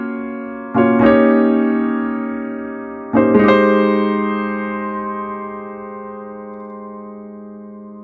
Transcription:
0.00 0.70 A#3 medium
0.00 0.71 C#4 medium
0.00 0.72 F4 medium
0.00 0.73 F#4 medium
0.00 0.74 C#5 medium
0.74 0.98 A#3 medium
0.74 0.99 C#4 medium
0.74 1.02 F4 medium
0.74 1.03 F#4 medium
0.74 1.03 C#5 medium
0.99 3.09 A#3 medium
0.99 3.10 C#4 medium
0.99 3.11 D#4 medium
1.04 3.12 G4 medium
1.04 3.13 C#5 medium
3.13 3.40 A#3 medium
3.13 3.41 C#4 medium
3.13 3.38 D#4 medium
3.13 3.42 G4 medium
3.13 3.42 C5 medium
3.34 6.50 G#3 medium
3.39 6.55 D#4 medium
3.44 6.59 G4 medium
3.48 6.64 C5 loud

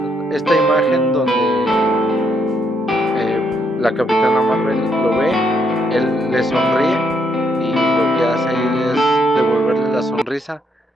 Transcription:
0.00 0.45 D3 medium
0.00 1.67 G3 soft
0.00 1.63 G4 soft
0.00 0.46 A4 medium
0.46 0.86 D3 medium
0.46 1.27 C5 loud
0.87 1.26 C3 medium
1.26 1.66 B2 medium
1.26 1.67 B4 medium
1.66 4.10 A2 medium
1.66 2.88 E3 soft
1.66 3.29 G3 soft
1.66 2.08 C4 soft
1.66 2.88 A4 medium
2.09 4.06 C4 soft
2.88 4.05 E3 medium
2.88 4.09 G4 medium
3.30 4.10 G3 soft
4.09 5.30 A2 medium
4.09 4.91 A4 medium
4.52 5.68 E3 medium
4.72 5.12 C4 soft
4.92 5.33 E4 soft
5.12 5.91 C4 soft
5.31 6.50 A2 medium
5.31 6.54 F#4 medium
5.51 6.48 A3 soft
5.70 6.47 E3 medium
5.92 6.31 C4 soft
6.32 6.48 C4 soft
6.51 6.92 C3 medium
6.51 6.91 E3 soft
6.51 7.95 G3 soft
6.51 7.33 C4 soft
6.55 7.75 E4 medium
6.92 8.14 E3 medium
7.34 8.34 C4 medium
7.73 8.14 C3 medium
7.73 8.97 E4 loud
7.96 8.97 G3 soft
8.15 8.91 E3 medium
8.36 8.91 C4 soft
8.55 8.74 B2 medium
8.75 8.96 C3 medium
8.94 10.16 D3 medium
8.94 10.17 A4 loud
9.36 10.22 A3 medium
10.18 10.22 D3 medium
10.18 10.22 A4 loud

